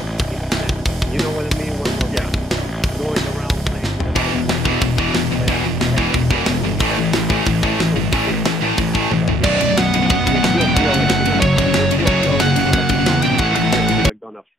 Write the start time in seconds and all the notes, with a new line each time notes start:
0.02 A1
0.19 B0, kick, open hi-hat
0.36 B0
0.51 B0, snare, open hi-hat
0.69 kick
0.85 E1, kick, open hi-hat
1.02 kick
1.17 G1, snare, open hi-hat
1.35 E1
1.51 B0, kick, open hi-hat
1.67 B0
1.84 B0, snare, open hi-hat
2.01 kick
2.16 B0, kick, open hi-hat
2.34 kick
2.51 B0, snare, open hi-hat
2.68 A1
2.84 B0, kick, open hi-hat
3.01 B0
3.16 B0, snare, open hi-hat
3.50 C#1, kick, open hi-hat
3.67 kick
3.83 G1, snare
4.00 E1, floor tom
4.15 E1 E2 B2 E3, kick, open hi-hat, splash
4.33 E1 E2 B2
4.49 E1 E2 B2, snare, open hi-hat
4.64 E2 B2 E3, kick
4.81 E1 E2 B2, kick, open hi-hat
4.97 E2 B2 E3, kick
5.14 E1 E2 B2, snare, open hi-hat
5.31 D1 E2 B2
5.48 E1 E2 B2 E3, kick, open hi-hat
5.64 E1 E2 B2
5.81 E1 E2 B2, snare, open hi-hat
5.97 E2 B2 E3, kick
6.14 E1 E2 B2, kick, open hi-hat
6.30 E2 B2 E3, kick
6.46 E1 E2 B2, snare, open hi-hat
6.64 G1 E2 B2
6.79 A1 A2 E3 A3, kick, open hi-hat
6.97 A1 A2 E3
7.13 A1 A2 E3, snare, open hi-hat
7.29 A2 E3 A3, kick
7.45 A1 A2 E3, kick, open hi-hat
7.63 A2 E3 A3, kick
7.80 A1 A2 E3, snare, open hi-hat
7.96 G1 A2 E3
8.12 A1 A2 E3 A3, kick, open hi-hat
8.29 A1 A2 E3
8.44 A1 A2 E3, snare, open hi-hat
8.62 A2 E3 A3
8.78 A1 A2 E3, kick, open hi-hat
8.93 A2 E3 A3, kick
9.11 A1 A2 E3, high tom
9.27 G1 A2 E3, floor tom
9.43 B0 B1 F#2 B2 F#3 D5, kick, crash
9.61 B0 B1 F#2, ride
9.70 B1 F#2
9.77 B0 B1 F#2 B3 F#5, snare, ride
9.94 B0 B1 F#2, ride
10.02 B1 F#2
10.06 F#5, kick, ride
10.10 B1 F#2 B3
10.26 B0 B1 F#2, kick, ride
10.34 B1 F#2
10.43 A1 B1 F#2, snare, ride
10.59 E1 B1 F#2 B3 G5, ride
10.68 B1 F#2
10.74 F#1 F#2 C#3 F#3 A3 F#5, kick, ride
10.89 F#2 C#3 A3 F#5
10.94 F#1, ride
11.00 F#2 C#3
11.09 F#1 F#2 C#3, snare, ride
11.26 F#2 C#3, ride
11.33 F#2 C#3
11.40 F#1 F#2 C#3 F#3 C#5, kick, ride
11.57 F#1 F#2 C#3 F#3 C#5, kick, ride
11.66 F#2 C#3
11.74 F#1 F#2 C#3, snare, ride
11.91 F#2 C#3, ride
11.99 F#2 C#3
12.05 F#1 F#2 C#3 F#3 C#5, kick, ride
12.23 F#1 F#2 C#3, ride
12.31 F#2 C#3
12.39 F#1 F#2 C#3 A#3 F#5, snare, ride
12.56 F#1 F#2 C#3, ride
12.65 F#2 C#3
12.73 F#2 C#3 A#3 F#5, kick, ride
12.89 F#1 F#2 C#3, kick, ride
12.99 F#2 C#3
13.06 E2 F#2 C#3, snare, ride
13.22 A#1 F#2 C#3 B3 G5, ride
13.31 F#2 C#3
13.38 A1 A2 E3 A3 F#5, kick, ride
13.55 A1 A2 E3 A3 F#5, ride
13.64 A2 E3
13.72 A1 A2 E3, snare, ride
13.88 A2 E3, ride
13.98 A2 E3
14.05 A1 A2 E3 C#5, kick, ride